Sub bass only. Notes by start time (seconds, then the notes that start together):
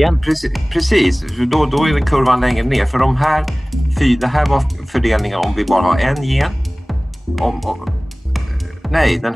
0.07 C2
0.44 G1
0.80 C2
1.18 G1
1.29 F2
1.91 C2
2.40 G1
2.75 C2
3.37 A#1
3.73 C2
3.97 F2
4.35 C2
4.70 F2
5.08 C2
5.19 A#2
5.81 F2
6.30 C2
6.65 F2
7.27 D#2
7.63 F2
7.87 F2
8.25 C2
8.60 F2
8.98 C2
9.09 A#2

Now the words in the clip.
precis. precis. Då, då är kurvan längre ner. För de här, det här var fördelningen om vi bara har en gen. Om, om, nej, den